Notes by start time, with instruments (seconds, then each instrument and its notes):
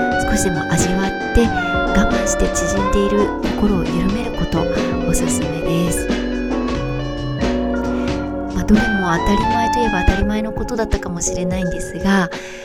Already playing: harmonica F#5
0.11 upright bass G1, clean electric guitar G2 D3, harmonica G5, kick, closed hi-hat
0.53 upright bass G1, harmonica G5, closed hi-hat
0.77 upright bass D2, clean electric guitar G2 E3, reed electric piano C4 D#4 F#4 G#4 A#4, snare, closed hi-hat
1.20 upright bass D2, clean electric guitar G2 E3, reed electric piano B3 D4 F4 G4 A4, closed hi-hat
1.44 upright bass F2, clean electric guitar G2 D3, harmonica F5, kick, closed hi-hat
1.86 upright bass F2, reed electric piano B3 D4 F4 G4 A4, harmonica F5, closed hi-hat
2.10 upright bass D2, clean electric guitar G2 E3, harmonica D5, kick, snare, closed hi-hat
2.52 upright bass D2, clean electric guitar G2 E3, harmonica D5, closed hi-hat
2.76 upright bass D2, clean electric guitar D3 A3, harmonica C5, kick, closed hi-hat
3.19 upright bass D2, reed electric piano C4 D4 E4 F#4 A4, harmonica B4, closed hi-hat
3.42 upright bass D2, clean electric guitar D3 B3, electric slide guitar D5, snare, closed hi-hat
3.67 electric slide guitar B4
3.85 upright bass D2, clean electric guitar D3 B3, electric slide guitar F#4, closed hi-hat
4.08 upright bass D2, clean electric guitar D3 A3, electric slide guitar B4, kick, closed hi-hat
4.34 electric slide guitar D5
4.52 upright bass D2, closed hi-hat
4.57 electric slide guitar B4
4.75 upright bass A2, clean electric guitar D3 B3, electric slide guitar F#4, snare, closed hi-hat
5.01 electric slide guitar B4
5.17 upright bass A2, clean electric guitar D3 B3, closed hi-hat
5.22 electric slide guitar D5
5.42 upright bass D2, clean electric guitar D3 A3, electric slide guitar B4, kick, closed hi-hat
5.66 electric slide guitar F#4
5.84 upright bass D2, electric slide guitar B4, snare, closed hi-hat
6.07 upright bass A2, clean electric guitar D3 B3, electric slide guitar D5, snare, closed hi-hat
6.32 electric slide guitar B4
6.50 upright bass A2, clean electric guitar D3 B3, reed electric piano C4 D4 E4 F#4 A4, electric slide guitar F#4, closed hi-hat
6.74 upright bass C3, clean electric guitar D3 A3, electric slide guitar B4, kick, closed hi-hat
6.99 electric slide guitar D5
7.17 upright bass C3, closed hi-hat
7.40 upright bass A2, clean electric guitar D3 B3, kick, snare, closed hi-hat
7.83 upright bass A1, clean electric guitar D3 B3, closed hi-hat
8.06 upright bass G1, clean electric guitar G2 D3, kick, closed hi-hat
8.49 upright bass G1, closed hi-hat
8.73 upright bass G1, clean electric guitar G2 E3, harmonica G5, snare, closed hi-hat
9.10 harmonica A#5
9.16 upright bass G1, clean electric guitar G2 E3, reed electric piano B3 D4 F4 G4 A4, harmonica B5, closed hi-hat
9.40 upright bass G1, clean electric guitar G2 D3, harmonica A5, kick, closed hi-hat
9.82 upright bass G1, harmonica G#5, closed hi-hat
10.06 upright bass D2, clean electric guitar G2 E3, harmonica G5, snare, closed hi-hat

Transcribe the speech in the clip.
少しでも味わって我慢して縮んでいる心を緩めることおすすめです。まあ、どれも当たり前といえば当たり前のことだったかもしれないんですが